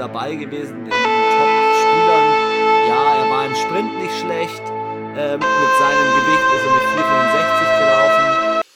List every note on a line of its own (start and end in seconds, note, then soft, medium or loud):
0.00 4.37 A1 medium
0.00 4.36 A2 medium
0.92 1.06 B4 medium
1.05 4.15 A4 medium
4.37 8.62 A1 medium
4.37 8.62 A2 medium
5.41 6.99 C5 medium
6.97 8.62 E5 medium